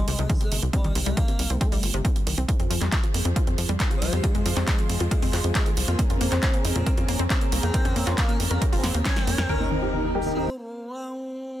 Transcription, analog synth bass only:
0.08 0.16 C2 medium
0.19 0.27 C2 medium
0.52 0.59 G1 medium
0.62 0.70 C2 medium
0.84 0.92 C2 medium
0.95 1.03 C2 medium
1.06 1.14 C2 medium
1.39 1.47 C2 medium
1.50 1.58 C2 medium
1.72 1.80 C2 medium
1.83 1.91 G1 medium
1.94 2.02 G1 medium
2.27 2.34 C2 medium
2.37 2.45 C2 medium
2.59 2.67 F2 medium
2.70 2.78 F2 medium
2.81 2.89 F2 medium
3.14 3.22 F2 medium
3.25 3.33 F2 medium
3.47 3.55 F2 medium
3.58 3.66 F2 medium
3.69 3.77 F2 medium
4.02 4.10 C2 medium
4.13 4.21 F2 medium
4.35 4.42 F2 medium
4.46 4.53 F2 medium
4.56 4.64 F2 medium
4.89 4.97 F2 medium
5.00 5.08 F2 medium
5.22 5.30 F2 medium
5.33 5.41 F2 medium
5.44 5.52 F2 medium
5.77 5.85 C2 medium
5.88 5.96 F2 medium
6.10 6.18 F2 medium
6.21 6.29 F2 medium
6.32 6.40 F2 medium
6.65 6.72 F2 medium
6.76 6.83 F2 medium
6.97 7.05 F2 medium
7.08 7.16 F2 medium
7.19 7.27 F2 medium
7.52 7.60 C2 medium
7.63 7.71 F2 medium
7.85 7.93 F2 medium
7.96 8.04 F2 medium
8.07 8.15 F2 medium
8.40 8.48 F2 medium
8.51 8.59 F2 medium
8.73 8.80 F1 medium
8.83 8.91 F2 medium
8.94 9.02 D#2 medium
9.27 9.35 F2 medium
9.38 9.46 F2 medium
9.49 10.50 D#2 medium

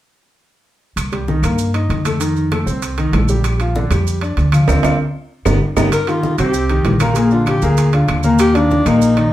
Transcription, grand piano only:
1.12 1.25 G3 medium
1.12 1.25 G4 medium
1.28 1.41 D#3 medium
1.28 1.41 D#4 medium
1.43 1.69 A#3 medium
1.43 1.69 A#4 medium
1.74 2.00 D#4 medium
1.74 2.00 D#5 medium
2.05 2.18 A3 medium
2.05 2.18 A4 medium
2.20 2.46 D#3 medium
2.20 2.46 D#4 medium
2.52 2.64 A3 medium
2.52 2.64 A4 medium
2.66 2.92 C4 medium
2.66 2.92 C5 medium
2.98 3.11 D#3 medium
2.98 3.11 D#4 medium
3.14 3.26 A3 medium
3.14 3.26 A4 medium
3.29 3.55 G3 medium
3.29 3.55 G4 medium
3.60 3.73 F3 medium
3.60 3.73 F4 medium
3.76 3.88 D3 medium
3.76 3.89 D4 medium
3.91 4.16 G3 medium
3.91 4.17 G4 medium
4.22 4.47 D4 medium
4.22 4.48 D5 medium
4.53 4.66 F3 medium
4.53 4.66 F4 medium
4.69 4.79 C4 medium
4.69 4.79 D4 medium
4.69 4.79 F4 medium
4.84 4.94 C4 medium
4.84 4.94 D4 medium
4.84 4.94 F4 medium
5.46 5.56 G3 medium
5.46 5.56 B3 medium
5.46 5.56 D#4 medium
5.77 5.87 G3 medium
5.77 5.87 B3 medium
5.77 5.87 D#4 medium
6.08 6.33 D#3 medium
6.08 6.33 D#4 medium
6.08 6.34 G4 medium
6.39 6.64 C3 medium
6.39 6.64 C4 medium
6.39 6.65 C5 medium
6.70 6.95 D#3 medium
6.70 6.95 D#4 medium
6.70 6.96 G4 medium
7.01 7.13 A#2 medium
7.01 7.14 A#3 medium
7.01 7.14 A#4 medium
7.16 7.29 A#2 medium
7.16 7.29 A#3 medium
7.16 7.29 A#4 medium
7.32 7.57 D3 medium
7.32 7.57 D4 medium
7.32 7.58 F4 medium
7.62 7.88 A#2 medium
7.62 7.88 A#3 medium
7.62 7.88 A#4 medium
7.93 8.19 D3 medium
7.93 8.19 D4 medium
7.93 8.19 F4 medium
8.24 8.50 A#2 medium
8.24 8.50 A#3 medium
8.24 8.50 A#4 medium
8.54 8.80 D#3 medium
8.54 8.80 D4 medium
8.54 8.81 F4 medium
8.86 9.11 A#2 medium
8.86 9.12 A#3 medium
8.86 9.12 A#4 medium
9.17 9.33 D#3 medium
9.17 9.33 D#4 medium
9.17 9.33 D5 medium

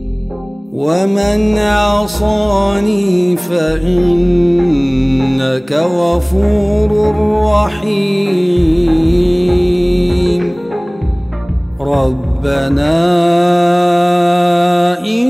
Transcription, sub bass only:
0.00 0.27 F1 loud
1.22 1.64 A#1 loud
1.69 1.96 A#1 loud
2.14 2.28 C2 medium
2.44 2.72 A#1 loud
3.67 4.09 F1 loud
4.14 4.41 F1 medium
4.59 4.73 G1 medium
4.89 5.17 F1 loud
6.12 6.54 C#2 loud
6.59 6.86 C#2 medium
7.04 7.18 D#2 medium
7.34 7.62 C#2 medium
8.57 8.99 F1 loud
9.04 9.31 F1 loud
9.49 9.63 G1 loud
9.79 10.07 F1 loud
11.02 11.44 A#1 loud
11.49 11.76 A#1 loud
11.94 12.08 C2 medium
12.24 12.51 A#1 loud

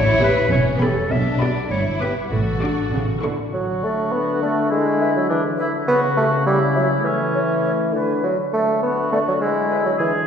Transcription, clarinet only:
0.00 0.22 C#5 medium
0.24 0.52 B4 medium
0.52 0.65 C#5 medium
0.82 1.13 A4 medium
1.11 1.42 E5 loud
1.41 1.70 D5 medium
1.71 1.84 C#5 medium
2.00 2.14 B4 medium
2.31 3.20 A4 medium
3.82 3.93 A4 soft
4.41 4.51 A4 soft
5.01 5.11 B4 soft
5.58 5.68 B4 soft
6.16 6.26 G4 soft
6.74 6.84 G4 soft
7.34 7.45 A4 soft
7.94 8.05 A4 soft
8.52 8.62 A4 soft
9.12 9.22 A4 soft
9.71 9.81 B4 soft

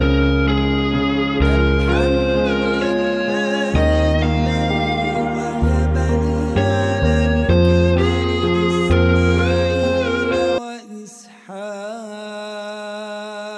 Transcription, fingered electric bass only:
0.00 1.35 C#2 medium
1.40 3.23 C#2 medium
3.74 5.57 D#2 medium
5.62 6.51 D#2 medium
6.56 6.99 G2 medium
7.02 7.45 D#2 medium
7.49 8.85 F2 medium
8.90 10.58 F2 medium

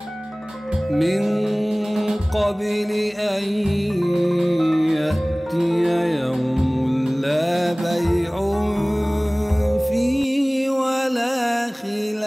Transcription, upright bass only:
0.72 1.57 D3 loud
2.19 2.40 D2 medium
3.64 4.49 D3 loud
5.10 5.32 D2 loud
6.56 7.41 D3 loud
8.04 8.67 D2 loud
8.76 9.39 D2 medium
9.49 10.12 D2 loud

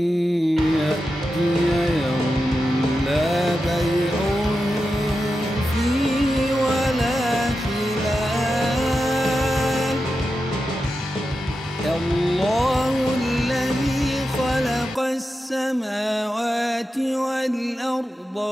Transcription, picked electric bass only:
0.58 0.72 G1 medium
0.73 0.88 G1 medium
0.90 1.05 G1 loud
1.06 1.21 G1 medium
1.24 1.52 G1 loud
1.54 1.69 D2 medium
1.71 1.85 G1 medium
1.88 2.01 G1 medium
2.02 2.17 G1 medium
2.18 2.33 G1 loud
2.36 2.50 G1 medium
2.51 2.79 G1 loud
2.83 2.97 D2 medium
2.99 3.14 G1 medium
3.15 3.30 G1 medium
3.32 3.46 G1 medium
3.47 3.62 G1 medium
3.64 3.78 G1 medium
3.80 4.08 G1 medium
4.12 4.26 D2 loud
4.28 4.42 G1 medium
4.44 4.58 G1 medium
4.60 4.74 G1 medium
4.77 4.91 G1 medium
4.93 5.07 G1 medium
5.08 5.36 G1 loud
5.40 5.54 A1 medium
5.55 5.70 A#1 medium
5.72 5.86 A#1 medium
5.88 6.02 A#1 medium
6.03 6.18 A#1 loud
6.21 6.35 A#1 medium
6.36 6.64 A#1 loud
6.67 6.82 F2 medium
6.85 6.99 A#1 medium
7.00 7.14 A#1 medium
7.16 7.30 A#1 medium
7.32 7.46 A#1 loud
7.48 7.62 A#1 medium
7.64 7.92 A#1 loud
7.97 8.11 E1 medium
8.13 8.27 F1 medium
8.29 8.43 F1 medium
8.45 8.59 F1 medium
8.61 8.75 F1 loud
8.77 8.91 F1 medium
8.93 9.20 F1 loud
9.23 9.37 C2 medium
9.40 9.54 F1 medium
9.56 9.70 F1 medium
9.72 9.86 F1 medium
9.88 10.02 F1 medium
10.04 10.18 F1 medium
10.19 10.47 F1 medium
10.51 10.65 C2 medium
10.68 10.82 F#1 medium
10.84 10.99 G1 medium
11.01 11.15 G1 medium
11.15 11.30 G1 loud
11.31 11.46 G1 medium
11.47 11.62 G1 medium
11.64 11.79 G1 medium
11.81 11.95 C2 medium
11.96 12.10 F1 medium
12.11 12.26 G1 loud
12.27 12.41 D2 medium
12.41 12.57 G1 loud
12.59 12.74 G1 medium
12.74 12.89 G1 medium
12.90 13.05 A#1 medium
13.06 13.21 G1 medium
13.22 13.40 D2 medium
13.38 13.53 C2 medium
13.55 13.70 C2 medium
13.70 13.85 C2 loud
13.86 14.01 C2 medium
14.01 14.17 C2 loud
14.18 14.33 C2 medium
14.35 14.48 D#2 medium
14.49 14.64 D2 medium
14.65 14.80 D2 medium
14.81 14.95 A1 medium

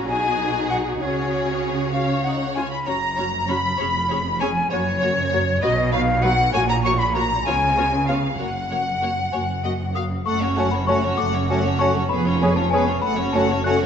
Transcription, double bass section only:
0.08 1.01 B1 medium
1.01 2.63 C#2 medium
2.87 3.69 F#1 medium
3.79 4.61 F1 medium
4.72 5.53 F#1 medium
5.63 6.44 B1 medium
6.55 7.36 A#1 medium
7.47 8.29 C#2 medium
8.40 9.22 F#1 medium
9.33 10.16 F#1 medium
10.27 11.08 F#1 medium
11.19 12.01 F#1 medium
12.11 12.93 F1 medium
13.04 13.85 F#1 medium

